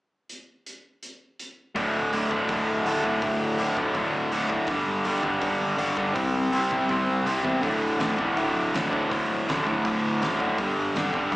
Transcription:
0.29 closed hi-hat
0.66 closed hi-hat
1.03 closed hi-hat
1.39 closed hi-hat
1.75 D1 D2 A2 D3, kick, open hi-hat
1.95 D1
2.13 D1 D2 A2 D3, open hi-hat
2.30 D1 D2 A2 D3, kick
2.49 D1 D2 A2 D3, kick, open hi-hat
2.66 D1
2.85 D1 D2 A2 D3, open hi-hat
3.04 D1 D2 A2 D3, kick
3.22 D1 D2 A2 D3, kick, open hi-hat
3.40 D1
3.58 D1 D2 A2 D3, open hi-hat
3.77 D1 D2 A2 D3, kick
3.94 D1 D2 A2 D3, kick, open hi-hat
4.13 D1
4.32 D1 D2 A2 D3, open hi-hat
4.49 F#1 D2 A2 D3, kick
4.67 G1 G2 D3 G3, kick, open hi-hat
4.88 G1
5.04 G1 G2 D3 G3, open hi-hat
5.23 G1 G2 D3 G3, kick
5.41 G1 G2 D3 G3, kick, open hi-hat
5.61 G1
5.78 G1 G2 D3 G3, open hi-hat
5.96 G1 G2 D3 G3, kick
6.14 C2 C3 G3 C4, kick, open hi-hat
6.33 C2
6.51 C2 C3 G3 C4, open hi-hat
6.71 C2 C3 G3 C4, kick
6.89 C2 C3 G3 C4, kick, open hi-hat
7.07 C2
7.25 C2 C3 G3 C4, open hi-hat
7.44 E2 C3 G3 C4, kick
7.61 D1 D2 A2 D3, kick, open hi-hat
7.81 D1
7.99 D1 D2 A2 D3, snare, open hi-hat
8.17 D1 D2 A2 D3, kick
8.37 D1 D2 A2 D3, kick, open hi-hat
8.55 D1
8.74 D1 D2 A2 D3, snare, open hi-hat
8.91 D1 D2 A2 D3, kick
9.10 D1 D2 A2 D3, kick, open hi-hat
9.28 D1
9.47 D1 D2 A2 D3, snare, open hi-hat
9.66 D1 D2 A2 D3, kick
9.85 D1 D2 A2 D3, kick, open hi-hat
10.03 D1
10.22 D1 D2 A2 D3, snare, open hi-hat
10.40 F#1 D2 A2 D3, kick
10.58 G1 G2 D3 G3, kick, open hi-hat
10.76 G1
10.94 G1 G2 D3 G3, snare, open hi-hat
11.13 G1 G2 D3 G3, kick
11.31 G1 G2 D3 G3, kick, open hi-hat

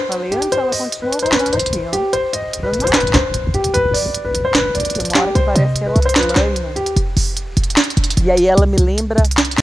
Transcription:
Already playing: C5
0.12 closed hi-hat
0.32 G4, closed hi-hat
0.42 closed hi-hat
0.52 C5, closed hi-hat
0.72 D#5, open hi-hat
0.92 closed hi-hat
1.02 B4
1.12 closed hi-hat
1.19 C5, closed hi-hat
1.26 closed hi-hat
1.32 B4, snare, clap, closed hi-hat
1.39 closed hi-hat
1.46 closed hi-hat
1.53 C5, closed hi-hat
1.59 closed hi-hat
1.66 closed hi-hat
1.73 closed hi-hat
1.93 G4, closed hi-hat
2.13 C5, closed hi-hat
2.33 D#5, closed hi-hat
2.53 closed hi-hat
2.63 B4
2.74 closed hi-hat
2.80 C5, closed hi-hat
2.87 closed hi-hat
2.93 B4, snare, clap, closed hi-hat
3.00 closed hi-hat
3.07 closed hi-hat
3.13 C5, snare, clap, closed hi-hat
3.34 closed hi-hat
3.54 G4, closed hi-hat
3.64 closed hi-hat
3.74 B4, closed hi-hat
3.94 D5, open hi-hat
4.14 closed hi-hat
4.25 B4
4.35 closed hi-hat
4.45 C5
4.54 B4, snare, clap, closed hi-hat
4.75 D5, closed hi-hat
4.80 closed hi-hat
4.85 closed hi-hat
4.90 closed hi-hat
4.95 closed hi-hat
5.00 closed hi-hat
5.05 closed hi-hat
5.10 closed hi-hat
5.14 G4, snare, clap, closed hi-hat
5.35 C2 C5, closed hi-hat
5.55 C3 D#5, closed hi-hat
5.76 closed hi-hat
5.86 B4
5.96 C2, closed hi-hat
6.02 C5, closed hi-hat
6.09 closed hi-hat
6.15 B4, snare, clap, closed hi-hat
6.23 closed hi-hat
6.29 closed hi-hat
6.35 C2 C5, snare, clap, closed hi-hat
6.56 closed hi-hat
6.76 D#2 G4, closed hi-hat
6.86 closed hi-hat
6.96 F1, closed hi-hat
7.17 F1, open hi-hat
7.37 closed hi-hat
7.47 D#1
7.57 F1, closed hi-hat
7.64 closed hi-hat
7.70 closed hi-hat
7.76 snare, clap, closed hi-hat
7.84 closed hi-hat
7.90 closed hi-hat
7.97 F1, closed hi-hat
8.04 closed hi-hat
8.10 closed hi-hat
8.17 F1, closed hi-hat
8.37 closed hi-hat
8.57 C2, closed hi-hat
8.78 C2, closed hi-hat
8.98 closed hi-hat
9.18 C2, closed hi-hat
9.25 closed hi-hat
9.31 closed hi-hat
9.37 snare, clap, closed hi-hat
9.45 closed hi-hat
9.51 closed hi-hat
9.57 clap

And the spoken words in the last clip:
falei antes, ela continua rodando aqui, ó. Dando nada. Tem uma hora que parece que ela plana. E aí ela me lembra